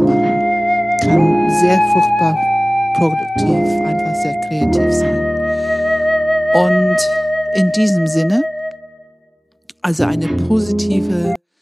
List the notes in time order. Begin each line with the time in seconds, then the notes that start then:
Already playing: A#1 G#3 D#4 F4
0.01 C5 F5
1.02 A#1 G#3
1.09 D#4 F4
1.16 C5 G#5
2.35 G5
3.36 A#1 G#3
3.43 D#4 F4
3.50 C5 F5
4.61 D#2 G3
4.68 D#4 F4
4.75 C5 D#5
9.98 A#1
10.30 F2
10.60 G#3
10.91 D4
11.24 G4 F5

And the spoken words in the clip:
machen, kann sehr fruchtbar, produktiv, einfach sehr kreativ sein. Und in diesem Sinne, also eine positive